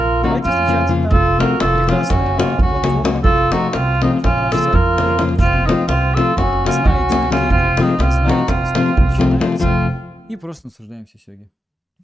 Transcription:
Already playing: upright bass A#1, accordion F4, cor anglais A#4
0.23 nylon-string guitar C#3 F3 A#3 C#4 F4, accordion D#4, cor anglais F#4
0.43 upright bass F2, accordion C#4, cor anglais F4
0.67 nylon-string guitar C#3 F3 A#3 C#4 F4
0.89 nylon-string guitar C#3 F3 A#3 C#4 F4
1.10 upright bass F1, accordion F4, cor anglais A4, davul low
1.27 davul high
1.38 nylon-string guitar C3 F3 A3 C4 F4, accordion F#4, cor anglais A#4, davul high
1.60 upright bass F1, accordion F4, cor anglais A4, davul high
1.87 nylon-string guitar C3 F3 A3 C4 F4, accordion C#4, cor anglais F4, davul high
2.10 upright bass F#1, accordion C#4, cor anglais F#4, davul high, davul low
2.26 davul high
2.38 nylon-string guitar C#3 F#3 A#3 C#4 F#4, accordion C#4, cor anglais F4, davul high
2.50 davul high
2.59 upright bass C#2, accordion C#4, cor anglais F#4, davul low
2.83 nylon-string guitar C#3 F#3 A#3 C#4 F#4, davul high
3.03 nylon-string guitar C#3 F#3 A#3 C#4 F#4, davul high
3.16 davul high
3.24 upright bass F1, accordion F4, cor anglais A4, davul low
3.38 davul high
3.51 nylon-string guitar C3 F3 A3 C4 F4, accordion D#4, cor anglais F#4, davul high
3.69 accordion D#4, cor anglais F#4
3.73 upright bass C2, accordion C4, cor anglais F4, davul high
4.02 nylon-string guitar C3 F3 A3 C4 F4, accordion C4, cor anglais D#4, davul high
4.22 upright bass A#1, accordion C#4, cor anglais F4, davul high, davul low
4.38 davul high
4.51 nylon-string guitar C#3 F3 A#3 C#4 F4, accordion F4, cor anglais A4, davul high
4.62 davul high
4.73 upright bass F2, accordion F4, cor anglais A#4, davul low
4.98 nylon-string guitar C#3 F3 A#3 C#4 F4, davul high
5.19 nylon-string guitar C#3 F3 A#3 C#4 F4, davul high
5.29 davul high
5.39 upright bass F1, accordion C4, cor anglais F4, davul low
5.53 davul high
5.65 nylon-string guitar C3 F3 A3, accordion C4, cor anglais D#4, davul high
5.70 nylon-string guitar C4 F4
5.87 upright bass C2, accordion C4, cor anglais F4, davul high
6.15 nylon-string guitar C3 F3 A3 C4 F4, accordion F4, cor anglais A4, davul high
6.37 upright bass F#1, accordion C#4, cor anglais F#4, davul high, davul low
6.53 davul high
6.64 nylon-string guitar C#3 F#3 A#3 C#4 F#4, accordion C#4, cor anglais F4, davul high
6.77 davul high
6.85 upright bass C#2, cor anglais F#4, davul low
6.90 accordion C#4
7.09 nylon-string guitar C#3 F#3 A#3 C#4 F#4, davul high
7.30 nylon-string guitar C#3 F#3 A#3 C#4 F#4, accordion C#4, cor anglais F4, davul high
7.41 davul high
7.50 upright bass F1, accordion C4, cor anglais F4, davul low
7.77 nylon-string guitar C3 F3 A3 C4 F4, accordion C4, davul high
7.81 cor anglais D#4
7.91 davul high
7.99 upright bass C2, accordion C4, cor anglais F4, davul high
8.15 davul high
8.25 nylon-string guitar C3 F3 A3 C4 F4, accordion D#4
8.29 cor anglais F#4, davul high
8.39 davul high
8.48 upright bass F1, accordion C4, cor anglais F4, davul high, davul low
8.75 nylon-string guitar C3 F3 A3 C4 F4, davul high
8.86 davul high
8.97 upright bass C2, davul low
9.09 davul high
9.18 nylon-string guitar C3 F3 A3 C4 F4, davul high
9.31 davul high
9.39 nylon-string guitar C3 F3 A3 C4 F4, davul high
9.52 davul high
9.60 upright bass F1, nylon-string guitar F3 A3 C4 F4, accordion C4, cor anglais F4, davul low

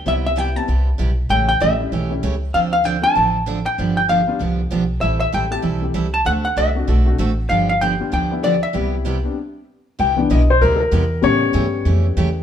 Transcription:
0.05 upright bass C2, steel-string acoustic guitar C3 G3 B3 E4 G4, upright piano G3 B3 C4 E4, hollow-body jazz guitar E5
0.26 hollow-body jazz guitar E5
0.36 steel-string acoustic guitar C3 G3 B3 E4 G4, hollow-body jazz guitar G5
0.55 upright piano G3 B3 C4 E4, hollow-body jazz guitar A5
0.68 upright bass C2, steel-string acoustic guitar C3 G3 B3 E4 G4
0.98 upright bass B1, steel-string acoustic guitar C3 G3 B3 E4 G4
1.29 upright bass A1, steel-string acoustic guitar C#3 E3 A3 C#4 G4, hollow-body jazz guitar G5
1.49 hollow-body jazz guitar G5
1.60 upright bass A1, steel-string acoustic guitar C#3 E3 A3 C#4 G4, hollow-body jazz guitar E5
1.78 upright piano G3 A3 C#4 E4
1.92 upright bass B1, steel-string acoustic guitar C#3 E3 A3 C#4 G4
2.10 upright piano G3 A3 C#4 E4
2.23 upright bass C#2, steel-string acoustic guitar C#3 E3 A3 C#4 G4
2.54 upright bass D2, steel-string acoustic guitar D3 F3 C4 D4 A4, hollow-body jazz guitar F5
2.73 hollow-body jazz guitar F5
2.84 steel-string acoustic guitar D3 F3 C4 D4 A4, hollow-body jazz guitar G5
3.02 upright piano A3 C4 D4 F4, hollow-body jazz guitar A5
3.15 upright bass A1, steel-string acoustic guitar D3 F3 C4 D4 A4
3.46 steel-string acoustic guitar D3 F3 C4 D4 A4
3.66 hollow-body jazz guitar G5
3.78 upright bass G1, steel-string acoustic guitar D3 F3 B3 D4 G4
3.97 hollow-body jazz guitar G5
4.09 steel-string acoustic guitar D3 F3 B3 D4 G4, hollow-body jazz guitar F5
4.27 upright piano G3 B3 D4 F4
4.39 upright bass C2, steel-string acoustic guitar D3 F3 B3 D4 G4
4.71 upright bass B1, steel-string acoustic guitar D3 F3 B3 D4 G4
5.01 upright bass A1, steel-string acoustic guitar E3 G3 C4 E4 A4, hollow-body jazz guitar E5
5.20 hollow-body jazz guitar E5
5.32 upright bass A1, steel-string acoustic guitar E3 G3 C4 E4 A4, hollow-body jazz guitar G5
5.51 upright piano A3 C4 E4 G4, hollow-body jazz guitar A5
5.62 upright bass B1, steel-string acoustic guitar E3 G3 C4 E4 A4
5.82 upright piano A3 C4 E4 G4
5.94 upright bass C2, steel-string acoustic guitar E3 G3 C4 E4 A4
6.14 hollow-body jazz guitar A5
6.25 upright bass D2, steel-string acoustic guitar D3 A3 C4 F#4 A4, hollow-body jazz guitar F#5
6.45 hollow-body jazz guitar F#5
6.56 upright bass C2, steel-string acoustic guitar D3 A3 C4 F#4 A4, hollow-body jazz guitar E5
6.75 upright piano A3 C4 D4 F#4
6.87 upright bass B1, steel-string acoustic guitar D3 A3 C4 F#4 A4
7.06 upright piano A3 C4 D4 F#4
7.14 hollow-body jazz guitar D5
7.18 upright bass A1, steel-string acoustic guitar D3 A3 C4 F#4 A4
7.49 upright bass G1, steel-string acoustic guitar D3 F3 B3 D4 G4, hollow-body jazz guitar F5
7.69 hollow-body jazz guitar F5
7.81 steel-string acoustic guitar D3 F3 B3 D4 G4, hollow-body jazz guitar G5
8.00 upright piano G3 B3 D4 F4
8.12 upright bass D2, steel-string acoustic guitar D3 F3 B3 D4 G4, hollow-body jazz guitar G5
8.31 upright piano G3 B3 D4 E4
8.43 steel-string acoustic guitar D3 F3 B3 D4 G4, hollow-body jazz guitar D5
8.63 hollow-body jazz guitar E5
8.73 upright bass C2, steel-string acoustic guitar C3 G3 B3 E4 G4, upright piano G3 B3 C4 E4
9.05 steel-string acoustic guitar C3 G3 B3 E4 G4
9.23 upright piano G3 B3 C4 D4
9.99 upright bass C2, steel-string acoustic guitar C3 G3 B3 E4 G4, upright piano G5
10.16 upright piano E3 B3 D4
10.30 upright bass B1, steel-string acoustic guitar C3 G3 B3 E4 G4, upright piano D#5
10.50 upright piano C5
10.61 upright bass D2, steel-string acoustic guitar C3 G3 B3 E4 G4, upright piano A#4
10.76 upright piano A4
10.81 upright piano A#4
10.91 upright bass E2, steel-string acoustic guitar C3 G3 B3 E4 G4
11.22 upright bass A2, steel-string acoustic guitar C#3 E3 A3 C#4 G4, upright piano G3 B3 C#4 C#5
11.53 upright bass G2, steel-string acoustic guitar C#3 E3 A3 C#4 G4
11.85 upright bass F2, steel-string acoustic guitar C#3 E3 A3 C#4 G4
12.17 upright bass E2, steel-string acoustic guitar C#3 E3 A3 C#4 G4

